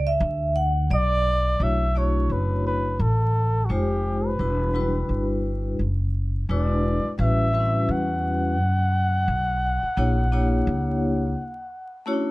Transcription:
0.00 0.17 C#2 medium
0.07 0.53 E5 loud
0.20 0.87 D2 loud
0.56 0.92 F#5 loud
0.90 1.57 B1 medium
0.90 1.24 D5 loud
0.94 1.65 D5 loud
1.60 2.27 B1 medium
1.60 1.87 A3 medium
1.60 1.87 D4 medium
1.60 1.87 E4 medium
1.60 1.87 F#4 medium
1.60 1.88 C#5 medium
1.60 1.99 E5 loud
1.95 2.95 A3 medium
1.95 2.95 D4 medium
1.95 2.95 E4 medium
1.95 2.95 F#4 medium
1.95 2.96 C#5 medium
1.95 2.34 C#5 medium
2.30 2.96 F#1 medium
2.30 2.66 B4 medium
2.67 3.02 B4 medium
2.99 3.66 A1 medium
2.99 3.67 A4 medium
3.65 4.28 G#3 medium
3.65 3.73 F#4 medium
3.70 4.36 F1 medium
3.70 4.28 D#4 medium
3.70 4.28 F4 medium
3.70 4.29 G4 medium
3.70 4.28 G4 medium
3.70 4.29 C5 medium
4.27 5.31 B4 medium
4.39 5.06 E1 medium
4.39 4.66 G3 medium
4.39 4.66 D4 medium
4.39 4.66 E4 medium
4.39 4.66 F#4 medium
4.39 4.67 B4 medium
4.74 4.82 F#3 medium
4.74 5.74 D4 medium
4.74 5.74 E4 medium
4.74 5.74 F#4 medium
4.74 5.75 B4 medium
4.80 5.77 G3 medium
5.09 5.75 G1 medium
5.79 6.46 F#1 medium
6.49 7.02 E1 medium
6.49 7.08 G#3 medium
6.49 7.08 D4 medium
6.49 7.08 E4 medium
6.49 7.08 F#4 medium
6.49 7.08 B4 medium
6.49 7.16 D5 medium
7.04 muted upright bass stroke soft
7.18 7.85 A1 loud
7.18 7.45 G3 medium
7.18 7.45 C#4 medium
7.18 7.45 E4 medium
7.18 7.46 F#4 medium
7.18 7.46 B4 medium
7.18 7.93 E5 loud
7.53 8.53 G3 medium
7.53 7.61 C4 medium
7.53 8.53 E4 medium
7.53 8.54 F#4 medium
7.53 8.54 B4 medium
7.60 8.56 C#4 medium
7.88 8.58 E2 medium
7.88 12.09 F#5 medium
8.58 9.24 F#2 medium
9.28 9.81 B1 medium
9.83 muted upright bass stroke soft
9.97 10.64 A#1 medium
9.97 10.24 A#3 medium
9.97 10.24 D4 medium
9.97 10.24 E4 medium
9.97 10.24 G4 medium
9.97 10.25 C#5 medium
10.32 11.32 A#3 medium
10.32 11.32 D4 medium
10.32 11.32 E4 medium
10.32 11.32 G4 medium
10.32 11.33 C#5 loud
10.67 11.34 C#2 medium
12.06 12.31 A3 medium
12.06 12.15 C#4 medium
12.06 12.31 E4 medium
12.06 12.31 F#4 medium
12.06 12.31 C#5 loud
12.13 12.31 D4 medium

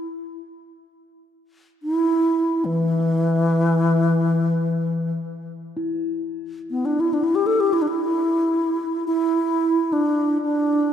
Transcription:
1.83 2.66 E4 medium
2.65 5.12 E3 medium
5.77 10.92 E4 soft
6.70 6.87 B3 medium
6.85 7.02 D4 medium
7.00 7.15 E4 medium
7.13 7.25 D4 medium
7.24 7.37 E4 medium
7.35 7.48 G4 medium
7.46 7.62 A4 medium
7.60 7.75 G4 medium
7.73 7.83 E4 medium
7.82 7.89 D4 medium
7.88 9.06 E4 medium
9.07 9.94 E4 medium
9.93 10.42 D4 medium
10.42 10.92 D4 medium

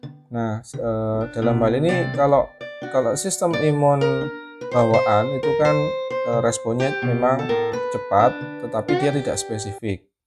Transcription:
0.03 0.67 D3 medium
0.73 1.38 D3 medium
1.21 2.09 D4 soft
1.42 1.89 B2 medium
1.89 2.12 C3 medium
1.89 2.13 D5 medium
2.14 2.78 D3 medium
2.14 2.59 D5 soft
2.61 3.52 D5 soft
2.82 3.47 D4 medium
2.82 4.00 F#4 soft
3.50 4.16 A2 medium
3.50 3.69 D5 loud
4.01 4.61 A#4 medium
4.21 4.87 D4 medium
4.61 4.70 B4 medium
4.71 4.92 C5 medium
4.90 5.56 C3 medium
4.90 5.40 C5 loud
5.43 5.64 A#4 medium
5.60 6.26 G3 medium
5.65 6.09 C5 loud
6.10 7.49 C5 medium
6.33 6.98 C3 medium
6.80 7.38 G4 medium
7.02 7.49 B2 medium
7.39 7.72 A4 medium
7.49 7.72 A2 medium
7.49 7.72 A#4 medium
7.72 8.38 G2 medium
7.72 8.88 B4 medium
8.20 9.79 D4 soft
8.41 9.07 D3 medium
8.88 9.79 G4 medium
9.12 9.78 D3 medium

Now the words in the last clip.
Nah, eh, dalam hal ini kalau kalau sistem imun bawaan itu kan eh, responnya memang cepat, tetapi dia tidak spesifik.